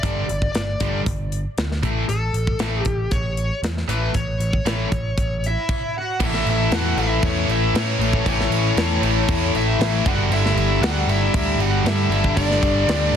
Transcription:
0.00 picked electric bass G1, distorted electric guitar G2 D3, lead electric guitar D5, kick, closed hi-hat
0.04 distorted electric guitar G3
0.29 picked electric bass G1, closed hi-hat
0.42 kick
0.52 picked electric bass G1, lead electric guitar D5, snare, closed hi-hat
0.80 picked electric bass G1, distorted electric guitar G2 D3 G3, kick, closed hi-hat
1.06 picked electric bass G1, kick, closed hi-hat
1.32 closed hi-hat
1.58 picked electric bass D2, snare, closed hi-hat
1.72 snare
1.83 picked electric bass A1, distorted electric guitar A2 E3 A3, kick, closed hi-hat
2.09 picked electric bass A1, lead electric guitar A4, closed hi-hat
2.33 picked electric bass A1, closed hi-hat
2.47 kick
2.59 picked electric bass A1, distorted electric guitar A2 E3 A3, snare, closed hi-hat
2.83 picked electric bass A1, lead electric guitar G4, kick, closed hi-hat
3.11 picked electric bass A1, lead electric guitar C#5, kick, closed hi-hat
3.37 closed hi-hat
3.63 picked electric bass E2, snare, closed hi-hat
3.77 snare
3.88 picked electric bass A1, distorted electric guitar A2 E3 A3, lead electric guitar B4, closed hi-hat
4.14 picked electric bass A1, lead electric guitar C#5, kick, closed hi-hat
4.38 picked electric bass A1, closed hi-hat
4.53 kick
4.65 picked electric bass A1, distorted electric guitar A2 E3 A3, snare, closed hi-hat
4.92 picked electric bass A1, kick, closed hi-hat
5.17 picked electric bass A1, kick, closed hi-hat
5.44 lead electric guitar E4 E5, closed hi-hat
5.69 kick, crash
5.98 lead electric guitar F#4 F#5
6.20 picked electric bass A1, distorted electric guitar A2 E3, kick, crash
6.24 distorted electric guitar A3, lead electric guitar E4 E5
6.34 snare
6.46 picked electric bass A1, lead electric guitar E5, crash
6.51 lead electric guitar E4
6.71 picked electric bass E2, lead electric guitar F#5, snare, crash
6.76 lead electric guitar F#4
6.97 picked electric bass A1, distorted electric guitar A2 E3 A3, lead electric guitar E4 E5, crash
7.23 picked electric bass E2, lead electric guitar C#5, kick, crash
7.28 lead electric guitar C#4
7.48 picked electric bass A1, lead electric guitar E4 E5, crash
7.73 distorted electric guitar A2 E3 A3, picked electric bass A2, lead electric guitar C#4, snare, crash
7.78 lead electric guitar C#5
7.99 picked electric bass A1, distorted electric guitar A2 E3 A3, crash
8.13 kick
8.24 picked electric bass A1, distorted electric guitar A2 E3 A3, kick, crash
8.28 lead electric guitar C#4 C#5
8.40 snare
8.50 picked electric bass A1, crash
8.77 picked electric bass E2, snare, crash
9.01 picked electric bass A1, distorted electric guitar A2 E3 A3, crash
9.28 picked electric bass E2, kick, crash
9.55 picked electric bass A1, lead electric guitar E4 E5, crash
9.79 picked electric bass A1, distorted electric guitar A2 E3 A3, snare, crash
10.04 picked electric bass G1, distorted electric guitar G2 D3 G3, lead electric guitar F#5, kick, crash
10.09 lead electric guitar F#4
10.30 picked electric bass G1, lead electric guitar E4 E5, crash
10.46 snare
10.56 picked electric bass G1, lead electric guitar E4 E5, crash
10.81 picked electric bass D2, distorted electric guitar G2 D3, lead electric guitar F#5, snare, crash
10.86 distorted electric guitar G3, lead electric guitar F#4
11.07 picked electric bass G1, lead electric guitar E5, crash
11.12 lead electric guitar E4
11.34 picked electric bass D2, lead electric guitar E4 E5, kick, crash
11.58 picked electric bass G1, distorted electric guitar D3 G3, lead electric guitar F#4, crash
11.62 distorted electric guitar G2, lead electric guitar F#5
11.84 picked electric bass G2, distorted electric guitar G2 D3 G3, lead electric guitar E4 E5, snare, crash
12.10 picked electric bass G1, distorted electric guitar G2 D3, crash
12.14 distorted electric guitar G3
12.24 kick
12.36 picked electric bass G1, lead electric guitar D4 D5, kick, crash
12.51 snare
12.63 picked electric bass G1, kick, crash
12.86 picked electric bass D2, distorted electric guitar G2 D3, snare, crash
12.90 distorted electric guitar G3
13.13 picked electric bass G1

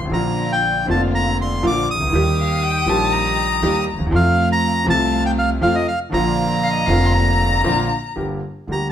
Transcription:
0.04 upright bass A1, grand piano A1
0.09 upright bass A#1, grand piano A#1 A#2 D3 F3 A#3, string section A#3 D4 F4, bandoneon A#5
0.14 grand piano F4
0.52 bandoneon G5
0.85 grand piano F1 F2 D3 F3 A#3 F4, upright bass F1, string section A#3 D4 F4
0.91 bandoneon A5
1.15 bandoneon A#5
1.41 bandoneon C6
1.62 upright bass A#1, grand piano A#1 A#2 D3 F3 A#3 F4, string section A#3 D4 F4
1.67 bandoneon D6
1.91 upright bass C2, bandoneon D#6
1.95 grand piano C2
2.00 upright bass C#2, grand piano C#2
2.06 upright bass D2, grand piano D2
2.11 upright bass D#2, grand piano D#2 D#3 G3 A#3, string section A#3 D#4 G4
2.15 grand piano G4
2.40 violin F5
2.63 violin G5
2.86 upright bass A#1, grand piano A#1 A#2 D#3 G3 A#3 G4, string section A#3 D#4 G4, violin A5
3.12 violin A#5
3.62 upright bass D#2, grand piano D#2 D#3 G3 A#3 G4, string section A#3 D#4 G4
3.92 upright bass D2, grand piano D2
3.98 grand piano D#2, upright bass D#2
4.05 upright bass E2, grand piano E2
4.10 grand piano F2 C3 F3 A3, upright bass F2, string section A3 C4 F4
4.15 grand piano F4, bandoneon F5
4.52 bandoneon A#5
4.86 grand piano C2 C3 F3 A3 F4, upright bass C2, string section A3 C4 F4, bandoneon A5
5.26 bandoneon G5
5.39 bandoneon F5
5.61 grand piano F2 C3 F3 A3 F4, upright bass F2, string section A3 C4 F4, bandoneon F5
5.75 bandoneon D#5
5.88 bandoneon F5
6.10 grand piano A#1 A#2 D3 F3 A#3, upright bass A#1, string section A#3 D4 F4, bandoneon A#5
6.14 grand piano F4
6.63 violin F5
6.73 violin D#5
6.86 upright bass F1, grand piano F1 F2 D3 F3 A#3, string section A#3 D4 F4, violin F5
6.90 grand piano F4
7.06 violin C6
7.13 violin A#5
7.64 grand piano A#1 A#2 D3 F3 A#3 F4, upright bass A#1, string section A#3 D4 F4
8.16 grand piano G1 G2 D3 G3 A#3 G4, upright bass G1
8.67 upright bass D2, grand piano D2 D3 G3 A#3
8.72 grand piano G4, bandoneon A#5

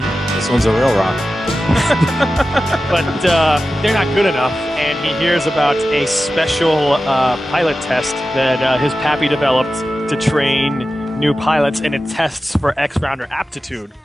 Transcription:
Already playing: analog synth lead B4
0.00 picked electric bass G1, overdriven electric guitar G2 D3 G3 B3 D4 G4, clean electric guitar F#4
0.13 picked electric bass G1
0.28 overdriven electric guitar G2 D3 G3 B3 D4 G4, clean electric guitar F#4, analog synth lead B4, ride, tambourine
0.45 tambourine
0.57 picked electric bass A1, overdriven electric guitar A2 E3 A3 C#4 E4, analog synth lead G#4, kick, closed hi-hat
0.88 overdriven electric guitar A2 E3 A3 C#4 E4, closed hi-hat
1.01 picked electric bass A1, analog synth lead F#4
1.18 overdriven electric guitar A2 E3 A3 C#4 E4, analog synth lead C#5, closed hi-hat
1.47 picked electric bass A1, overdriven electric guitar A2 E3 A3 C#4, analog synth lead B4, snare, closed hi-hat
1.51 overdriven electric guitar E4
1.77 overdriven electric guitar A2 E3 A3 C#4 E4, closed hi-hat
1.93 picked electric bass E2
2.07 overdriven electric guitar A2 E3 A3 C#4 E4, analog synth lead A4, closed hi-hat
2.36 picked electric bass F#1, overdriven electric guitar F#2 C#3 F#3 A3 C#4 F#4, analog synth lead A4, kick, closed hi-hat
2.66 overdriven electric guitar F#2 C#3 F#3 A3 C#4 F#4, closed hi-hat
2.82 picked electric bass F#1
2.96 overdriven electric guitar F#2 C#3 F#3 A3 C#4 F#4, closed hi-hat
3.26 picked electric bass F#1, overdriven electric guitar F#2 C#3 F#3 A3 C#4 F#4, snare, closed hi-hat
3.56 overdriven electric guitar F#2 C#3 F#3 A3 C#4 F#4, closed hi-hat
3.71 picked electric bass G#1
3.86 overdriven electric guitar F#2 C#3 F#3 A3 C#4 F#4, closed hi-hat
3.91 analog synth lead G#4
4.15 overdriven electric guitar A2 E3 A3 C#4 A4
4.45 overdriven electric guitar A2 E3 A3 C#4 A4, analog synth lead E4
4.76 overdriven electric guitar A2 E3 A3 C#4 A4, analog synth lead E5
5.06 overdriven electric guitar A2 E3 A3 C#4 A4, analog synth lead C#5
5.37 overdriven electric guitar A2 E3 A3 C#4 A4, analog synth lead E5
5.67 overdriven electric guitar A2 E3 A3 C#4 A4, analog synth lead A4
5.98 overdriven electric guitar G2 D3 G3 B3 D4 G4, analog synth lead B4
6.30 overdriven electric guitar G2 D3 G3 B3 D4 G4
6.62 overdriven electric guitar G2 D3 G3 B3 D4 G4
6.97 overdriven electric guitar G2 D3 G3 B3 D4 G4
7.28 overdriven electric guitar G2 D3 G3 B3 D4 G4
7.62 overdriven electric guitar G2 D3 G3 B3 D4 G4
7.96 overdriven electric guitar A2 E3 A3 C#4, analog synth lead A4
8.00 overdriven electric guitar E4

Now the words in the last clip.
This one's a real rock. but uh, they're not good enough. And he hears about a special uh, pilot test that uh, his pappy developed to train new pilots, and it tests for X rounder aptitude.